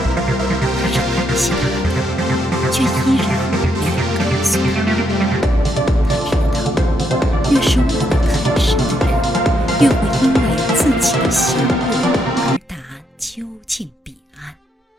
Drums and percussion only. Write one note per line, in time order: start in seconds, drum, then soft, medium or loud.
5.43 kick loud
5.43 closed hi-hat medium
5.65 open hi-hat loud
5.76 closed hi-hat medium
5.88 kick loud
5.88 closed hi-hat medium
6.10 open hi-hat loud
6.21 open hi-hat medium
6.32 kick loud
6.32 closed hi-hat medium
6.55 open hi-hat loud
6.66 closed hi-hat medium
6.77 kick loud
6.77 closed hi-hat medium
7.00 open hi-hat loud
7.11 closed hi-hat medium
7.22 kick loud
7.22 closed hi-hat medium
7.44 open hi-hat loud
7.56 closed hi-hat medium
7.67 kick loud
7.67 closed hi-hat medium
7.89 open hi-hat loud
8.00 closed hi-hat medium
8.11 kick loud
8.11 closed hi-hat medium
8.23 open hi-hat medium
8.34 open hi-hat loud
8.45 closed hi-hat medium
8.56 kick loud
8.56 closed hi-hat medium
8.79 open hi-hat loud
8.90 closed hi-hat medium
9.01 kick loud
9.01 closed hi-hat medium
9.24 open hi-hat loud
9.35 closed hi-hat medium
9.46 kick loud
9.46 closed hi-hat medium
9.68 open hi-hat loud
9.79 open hi-hat medium
9.91 kick loud
9.91 closed hi-hat medium
10.13 open hi-hat loud
10.24 closed hi-hat medium
10.35 kick loud
10.35 closed hi-hat medium
10.58 open hi-hat loud
10.69 closed hi-hat medium
10.80 kick loud
10.80 closed hi-hat medium
11.03 open hi-hat loud
11.14 closed hi-hat medium
11.25 kick loud
11.25 closed hi-hat medium
11.47 open hi-hat loud
11.58 closed hi-hat medium
11.70 kick loud
11.70 closed hi-hat medium
11.81 open hi-hat medium
11.92 open hi-hat loud
12.03 closed hi-hat medium
12.14 kick loud
12.14 closed hi-hat medium
12.37 open hi-hat loud
12.48 closed hi-hat medium